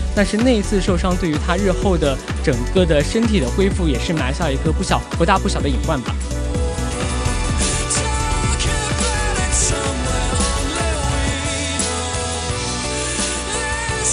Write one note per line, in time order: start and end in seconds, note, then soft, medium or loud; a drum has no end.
0.00 0.15 E1 loud
0.00 0.14 E3 medium
0.00 0.69 B3 medium
0.00 1.82 D4 medium
0.00 0.14 G4 medium
0.00 0.14 A4 medium
0.00 7.50 B4 medium
0.00 0.14 D5 medium
0.00 0.69 D5 medium
0.00 0.14 F#5 medium
0.00 7.49 A5 medium
0.00 7.50 B5 medium
0.07 closed hi-hat soft
0.17 0.27 E1 loud
0.17 0.30 E3 medium
0.17 0.30 G4 medium
0.17 0.30 A4 medium
0.17 0.30 D5 medium
0.17 0.30 F#5 loud
0.17 open hi-hat loud
0.30 closed hi-hat medium
0.40 kick loud
0.40 clap loud
0.40 closed hi-hat medium
0.54 closed hi-hat soft
0.64 0.86 E1 medium
0.64 0.83 E3 medium
0.64 0.83 G4 medium
0.64 0.83 A4 medium
0.64 0.83 D5 medium
0.64 0.83 F#5 medium
0.64 open hi-hat loud
0.78 2.58 F#5 medium
0.78 closed hi-hat medium
0.88 1.09 E1 loud
0.88 1.01 E3 medium
0.88 1.01 G4 medium
0.88 1.01 A4 medium
0.88 1.01 D5 medium
0.88 1.01 F#5 loud
0.88 kick loud
0.88 closed hi-hat medium
1.01 closed hi-hat soft
1.11 1.22 E1 medium
1.11 1.25 E3 medium
1.11 1.25 G4 medium
1.11 1.25 A4 medium
1.11 1.25 D5 medium
1.11 1.25 F#5 loud
1.11 open hi-hat loud
1.25 closed hi-hat medium
1.34 kick loud
1.34 clap loud
1.34 closed hi-hat medium
1.48 1.58 B4 medium
1.48 closed hi-hat soft
1.58 2.04 F#1 loud
1.58 2.03 F#3 medium
1.58 2.03 F#4 medium
1.58 2.03 A4 medium
1.58 2.03 C#5 medium
1.58 2.03 E5 medium
1.58 open hi-hat loud
1.72 1.78 F#4 medium
1.72 closed hi-hat medium
1.82 3.71 C#4 medium
1.82 1.91 F#4 medium
1.82 kick loud
1.82 closed hi-hat medium
1.95 clap soft
1.95 closed hi-hat soft
2.06 2.16 F#1 loud
2.06 2.19 F#3 medium
2.06 2.19 F#4 medium
2.06 2.43 A4 medium
2.06 2.19 A4 medium
2.06 2.19 C#5 medium
2.06 2.19 E5 medium
2.06 open hi-hat loud
2.19 closed hi-hat medium
2.29 5.24 F#4 medium
2.29 kick loud
2.29 clap loud
2.29 closed hi-hat medium
2.43 closed hi-hat soft
2.53 2.75 F#1 medium
2.53 2.72 F#3 medium
2.53 2.72 F#4 medium
2.53 2.72 A4 medium
2.53 2.72 C#5 medium
2.53 2.72 E5 medium
2.53 open hi-hat loud
2.67 5.24 E5 medium
2.67 closed hi-hat medium
2.77 2.98 F#1 loud
2.77 2.90 F#3 medium
2.77 2.90 F#4 medium
2.77 2.90 A4 medium
2.77 3.14 B4 medium
2.77 2.90 C#5 medium
2.77 2.90 E5 loud
2.77 kick loud
2.77 closed hi-hat medium
2.90 closed hi-hat soft
3.00 3.11 F#1 loud
3.00 3.14 F#3 medium
3.00 3.14 F#4 medium
3.00 3.14 A4 medium
3.00 3.14 C#5 medium
3.00 3.14 E5 loud
3.00 clap soft
3.00 open hi-hat loud
3.14 closed hi-hat medium
3.24 kick loud
3.24 clap loud
3.24 closed hi-hat medium
3.38 closed hi-hat soft
3.47 3.93 B1 loud
3.47 3.92 B3 medium
3.47 3.92 F#4 medium
3.47 3.92 A4 medium
3.47 3.92 B4 medium
3.47 3.92 D5 medium
3.47 open hi-hat loud
3.61 closed hi-hat medium
3.71 9.38 D4 medium
3.71 kick loud
3.71 closed hi-hat medium
3.85 closed hi-hat soft
3.95 4.05 B1 loud
3.95 4.08 B3 medium
3.95 4.08 F#4 medium
3.95 4.08 A4 medium
3.95 4.08 B4 medium
3.95 4.08 D5 medium
3.95 4.08 D5 loud
3.95 open hi-hat loud
4.08 closed hi-hat medium
4.18 kick loud
4.18 clap loud
4.18 closed hi-hat soft
4.32 closed hi-hat soft
4.37 8.25 B4 medium
4.42 4.64 B1 medium
4.42 4.61 B3 medium
4.42 4.61 F#4 medium
4.42 4.61 A4 medium
4.42 4.61 B4 medium
4.42 4.61 D5 medium
4.42 open hi-hat loud
4.56 closed hi-hat soft
4.65 4.87 B1 loud
4.65 4.79 B3 medium
4.65 4.79 F#4 medium
4.65 4.79 A4 medium
4.65 4.79 B4 medium
4.65 4.79 D5 loud
4.65 kick loud
4.65 closed hi-hat medium
4.79 closed hi-hat soft
4.89 5.00 B1 loud
4.89 5.03 B3 medium
4.89 5.03 F#4 medium
4.89 5.03 A4 medium
4.89 5.03 B4 medium
4.89 5.03 D5 loud
4.89 open hi-hat loud
5.02 10.14 F#5 medium
5.02 closed hi-hat medium
5.12 kick loud
5.12 clap loud
5.12 closed hi-hat medium
5.26 5.36 B4 medium
5.26 closed hi-hat soft
5.36 5.82 B1 medium
5.36 5.81 B3 medium
5.36 5.81 F#4 medium
5.36 5.81 A4 medium
5.36 5.81 B4 medium
5.36 5.81 D5 medium
5.36 open hi-hat loud
5.50 closed hi-hat medium
5.60 kick loud
5.60 closed hi-hat soft
5.73 clap soft
5.73 closed hi-hat soft
5.83 5.94 B1 loud
5.83 5.97 B3 medium
5.83 5.97 F#4 medium
5.83 5.97 A4 medium
5.83 5.97 B4 medium
5.83 5.97 D5 loud
5.83 open hi-hat loud
5.97 closed hi-hat medium
6.07 kick loud
6.07 clap loud
6.07 closed hi-hat soft
6.21 closed hi-hat soft
6.31 6.53 B1 medium
6.31 6.50 B3 medium
6.31 6.50 F#4 medium
6.31 6.50 A4 medium
6.31 6.50 B4 medium
6.31 6.40 D5 medium
6.31 6.50 D5 medium
6.31 open hi-hat loud
6.45 6.51 D5 medium
6.45 closed hi-hat soft
6.54 6.76 B1 loud
6.54 6.68 B3 medium
6.54 6.68 F#4 medium
6.54 6.68 A4 medium
6.54 7.21 B4 medium
6.54 6.68 B4 medium
6.54 6.68 D5 loud
6.54 kick loud
6.54 closed hi-hat medium
6.68 closed hi-hat soft
6.78 6.89 B1 loud
6.78 6.92 B3 medium
6.78 6.92 F#4 medium
6.78 6.92 A4 medium
6.78 6.92 B4 medium
6.78 6.92 D5 loud
6.78 clap soft
6.78 open hi-hat loud
6.92 closed hi-hat soft
7.01 kick loud
7.01 clap loud
7.01 closed hi-hat medium
7.15 closed hi-hat soft
7.25 7.71 E1 medium
7.25 7.70 E3 medium
7.25 7.70 G4 medium
7.25 7.70 A4 medium
7.25 7.70 D5 medium
7.25 7.70 F#5 medium
7.25 open hi-hat loud
7.39 closed hi-hat soft
7.49 11.33 F#5 medium
7.49 11.33 F#6 medium
7.49 kick loud
7.49 closed hi-hat soft
7.63 closed hi-hat soft
7.73 7.83 E1 loud
7.73 7.86 E3 medium
7.73 7.86 G4 medium
7.73 7.86 A4 medium
7.73 7.86 D5 medium
7.73 7.86 F#5 loud
7.73 open hi-hat loud
7.82 9.38 G4 medium
7.86 closed hi-hat medium
7.96 kick loud
7.96 clap loud
7.96 closed hi-hat medium
8.10 closed hi-hat soft
8.20 8.42 E1 loud
8.20 8.39 E3 medium
8.20 8.39 G4 medium
8.20 8.39 A4 medium
8.20 8.39 D5 medium
8.20 8.39 F#5 medium
8.20 open hi-hat loud
8.34 11.33 A5 medium
8.34 closed hi-hat soft
8.43 8.65 E1 loud
8.43 8.57 E3 medium
8.43 8.57 G4 medium
8.43 8.57 A4 medium
8.43 8.57 D5 medium
8.43 8.57 F#5 loud
8.43 kick loud
8.43 closed hi-hat soft
8.57 closed hi-hat soft
8.67 8.78 E1 medium
8.67 8.81 E3 medium
8.67 8.81 G4 medium
8.67 8.81 A4 medium
8.67 8.81 D5 medium
8.67 8.81 F#5 loud
8.67 open hi-hat loud
8.81 closed hi-hat soft
8.90 kick loud
8.90 clap loud
8.90 closed hi-hat medium
9.04 9.14 B4 medium
9.04 closed hi-hat soft
9.14 9.60 F#1 loud
9.14 9.59 F#3 medium
9.14 9.59 F#4 medium
9.14 9.59 A4 medium
9.14 9.59 C#5 medium
9.14 9.59 E5 medium
9.14 open hi-hat loud
9.28 9.34 F#4 medium
9.28 closed hi-hat soft
9.38 11.27 C#4 medium
9.38 9.47 F#4 medium
9.38 kick loud
9.38 closed hi-hat soft
9.51 clap soft
9.51 closed hi-hat soft
9.61 9.72 F#1 loud
9.61 9.75 F#3 medium
9.61 9.75 F#4 medium
9.61 9.75 A4 medium
9.61 9.99 A4 medium
9.61 9.75 C#5 medium
9.61 9.75 E5 loud
9.61 open hi-hat loud
9.75 closed hi-hat medium
9.85 kick loud
9.85 clap loud
9.85 closed hi-hat medium
9.99 closed hi-hat soft
10.07 10.30 F#1 medium
10.07 10.28 F#3 medium
10.07 10.28 F#4 medium
10.07 10.28 A4 medium
10.07 10.28 C#5 medium
10.07 11.33 E5 medium
10.07 10.28 E5 medium
10.07 open hi-hat loud
10.11 11.33 F#4 medium
10.23 closed hi-hat medium
10.32 10.54 F#1 loud
10.32 10.46 F#3 medium
10.32 10.46 F#4 medium
10.32 10.46 A4 medium
10.32 10.70 B4 medium
10.32 10.46 C#5 medium
10.32 10.46 E5 loud
10.32 kick loud
10.32 closed hi-hat medium
10.46 closed hi-hat soft
10.56 10.67 F#1 medium
10.56 10.69 F#3 medium
10.56 10.69 F#4 medium
10.56 10.70 A4 medium
10.56 10.69 C#5 medium
10.56 10.69 E5 medium
10.56 clap soft
10.56 open hi-hat loud
10.70 closed hi-hat medium
10.79 kick loud
10.79 clap loud
10.79 closed hi-hat medium
10.93 closed hi-hat soft
11.03 11.33 B1 loud
11.03 11.33 B3 medium
11.03 11.33 F#4 medium
11.03 11.33 A4 medium
11.03 11.33 B4 medium
11.03 11.33 D5 medium
11.03 open hi-hat loud
11.17 closed hi-hat medium
11.27 kick loud
11.27 closed hi-hat medium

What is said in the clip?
但是那一次受伤，对于他日后的整个的身体的恢复，也是埋下一个不小、不大不小的隐患吧。